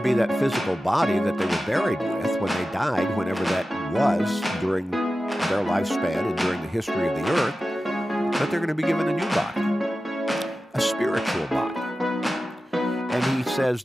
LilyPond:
<<
  \new Staff \with { instrumentName = "Synth keys" } { \time 4/4 \key cis \minor \tempo 4 = 123 <gis cis' eis' cis''>8 <gis cis' eis' cis''>4 r8 <gis cis' eis' cis''>4 r8 <gis cis' eis' cis''>8 | <a cis' e' cis''>8 <a cis' e' cis''>4 r8 <a cis' e' cis''>4 r8 <a cis' e' cis''>8 | <gis b e' b'>8 <gis b e' b'>4 r8 <gis b e' gis'>4 r8 <gis b e' b'>8 | <a cis' fis' cis''>8 <a cis' fis' cis''>4 r8 <a cis' fis' cis''>4 r8 <a cis' fis' cis''>8 |
<gis cis' eis' cis''>8 <gis cis' eis' gis'>4 r8 <gis cis' eis' cis''>4 r8 <gis cis' eis' cis''>8 | <a cis' e' cis''>8 <a cis' e' cis''>4 r8 <a cis' e' cis''>4 r8 <a cis' e' gis'>8 | <fis b dis' b'>8 <fis b dis' b'>4 r8 <fis b dis' b'>4 r8 <fis b dis' gis'>8 | }
  \new DrumStaff \with { instrumentName = "Drums" } \drummode { \time 4/4 r4 <hc sn>4 r8. hc16 <hc sn>4 | r4 <hc sn>4 r8. hc16 <hc sn>4 | r4 <hc sn>4 r8. hc16 <hc sn>4 | r4 <hc sn>4 r8. hc16 <hc sn>4 |
r4 <hc sn>4 r8. hc16 <hc sn>4 | r4 <hc sn>4 r8. hc16 <hc sn>4 | r4 <hc sn>4 r8. hc16 <hc sn>4 | }
>>